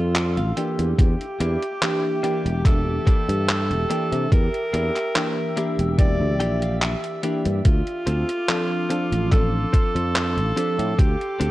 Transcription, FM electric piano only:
Already playing: F3 C4 D4 A4
0.56 E3 A#3 D4 G4
1.81 E3 A#3 D4 G4
2.23 E3 A#3 D4 G4
2.64 E3 A#3 D4 G4
3.90 E3 A#3 D4 G4
5.15 E3 A#3 D4 G4
5.56 E3 A#3 D4 G4
5.97 E3 A#3 D4 G4
7.23 E3 A#3 D4 G4
8.48 F3 C4 D4 A4
8.90 F3 C4 D4 A4
9.30 F3 C4 D4 A4
10.56 F3 C4 D4 A4

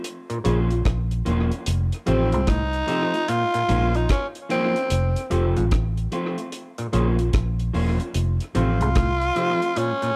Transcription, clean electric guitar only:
0.45 F3 A#3 C#4 F4
1.25 F3 A#3 C#4 F4
2.06 F3 A3 C4 F4
2.87 F3 A3 C4 F4
3.69 F3 A#3 C#4 F4
4.49 F3 A#3 C#4 F4
5.30 F3 A3 C4 F4
6.12 F3 A3 C4 F4
6.93 F3 A#3 C#4 F4
7.73 F3 A#3 C#4 F4
8.55 F3 A3 C4 F4
9.36 F3 A3 C4 F4

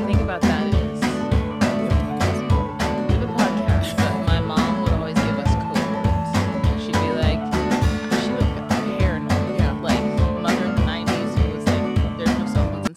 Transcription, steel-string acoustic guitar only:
Already playing: G2
0.02 B3 G4
0.13 D3
0.41 D3 G3 B3 G4
0.60 B3 G4
0.72 D3
1.01 D3 A3 D4 F#4
1.20 D4 F#4
1.31 A2
1.61 D3 A3 D4 F#4
1.79 D4 F#4
1.90 D3
2.20 D3 A3 D4 F#4
2.50 A2
2.79 D3 A3 D4 F#4
2.98 D4 F#4
3.38 E3 A3 C#4 E4
3.57 C#4 E4
3.69 E2
3.97 E3 A3 C#4 E4
4.16 C#4 E4
4.28 A2
4.56 E3 A3 C#4 E4
4.74 C#4 E4
4.86 E2
5.15 E3 A3 C#4 E4
5.34 C#4 E4
5.45 A2
5.74 E3 A3 C#4 E4
5.93 C#4 E4
6.04 E2
6.34 E3 A3 C#4 E4
6.52 C#4 E4
6.64 D3
6.93 D3 A3 D4 F#4
7.10 D4 F#4
7.22 A2
7.51 D3 A3 D4 F#4
7.70 D4 F#4
7.81 D3
8.10 D3 A3 D4 F#4
8.28 D4 F#4
8.40 A2
8.69 D3 A3 D4 F#4
8.88 D4 F#4
9.00 D3
9.29 D3 A3 D4 F#4
9.47 D4 F#4
9.59 A2
9.88 D3 A3 D4 F#4
10.17 D3
10.47 D3 A3 D4 F#4
10.65 D4 F#4
10.77 A2
11.06 D3 A3 D4 F#4
11.24 D4 F#4
11.36 D3
11.66 D3 A3 D4 F#4
11.84 D4 F#4
11.96 B2
12.26 A2
12.55 G2
12.84 D3

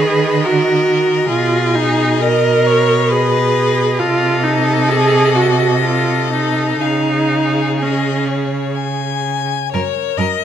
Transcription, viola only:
Already playing: G#4
0.45 F#4
1.29 F4
1.75 D#4
2.23 A#4
3.11 G#4
3.99 F4
4.44 D#4
4.89 G#4
5.36 F#4
5.82 F4
6.32 D#4
6.82 D#4
7.82 C#4
9.75 A#4

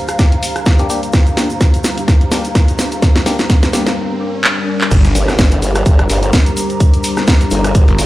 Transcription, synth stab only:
0.19 A#3 D4 G4
0.79 A#3 D4 G4
0.90 A#3 D4 G4
1.37 A#3 D4 G4
2.32 A#3 D4 G4
3.26 A#3 D4 G4
3.73 A#3 D4 G4

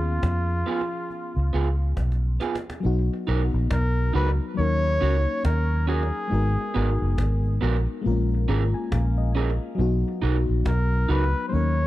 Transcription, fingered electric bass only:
Already playing: D#2
0.23 F2
1.36 C#2
1.54 C#2
1.97 B1
2.85 B1
3.28 B1
3.54 A#1
3.71 B1
4.15 C#2
4.58 D#2
5.02 C#2
5.45 D#2
6.32 G#1
6.76 G#1
7.02 F#1
7.18 G#1
7.62 A#1
8.06 A#1
8.49 G#1
8.92 A#1
9.79 B1
10.23 B1
10.49 A#1
10.66 B1
11.10 C#2
11.53 D#2

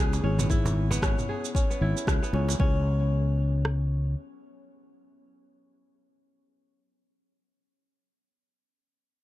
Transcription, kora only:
Already playing: B3 C#4 E4 G#4
0.24 C#4
0.39 B3
0.50 E4
0.91 B3
1.02 C#4
1.29 G#4
1.55 C#4
1.70 B3
1.82 E4
2.23 B3
2.34 C#4
2.60 C#4

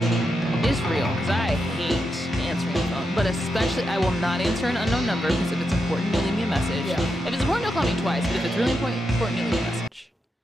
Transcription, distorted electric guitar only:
Already playing: A#2 F3 A#3
0.21 A#2 F3 A#3
0.63 F2 C3
0.67 F3
1.28 F2 C3 F3
1.48 F2 C3 F3
1.68 C3 F3
1.89 F2 C3 F3
2.52 C3 F3
2.73 F2 C3 F3
2.93 C3 F3
3.16 F2 C3
3.20 F3
3.37 C3 F3
3.58 F2 C3 F3
4.22 C3 F3
4.43 F2 C3 F3
4.65 C3 F3
4.86 F2 C3 F3
5.08 C3 F3
5.28 F2 C3 F3
5.94 C3 F3
6.14 F2 C3 F3
6.35 C3 F3
6.55 F2 C3 F3
6.75 C3 F3
6.96 F2 C3 F3
7.60 C3 F3
7.80 F2 C3 F3
8.03 C3 F3
8.22 A#2 F3 A#3
8.44 F3 A#3
8.65 A#2 F3 A#3
9.30 F3 A#3
9.51 A#2 F3 A#3
9.72 F3 A#3

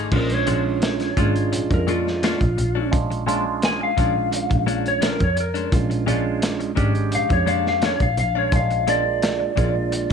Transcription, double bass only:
0.12 A#1
0.31 A#1
0.48 A#1
1.17 G#1
1.53 A#1
1.71 F2
2.41 A#1
2.58 A#1
2.93 A#1
3.98 A#1
4.51 A#1
5.20 F2
5.72 A#1
5.90 A#1
6.07 A#1
6.77 G#1
7.13 A#1
7.31 F2
8.00 A#1
8.18 A#1
8.53 A#1
9.57 A#1

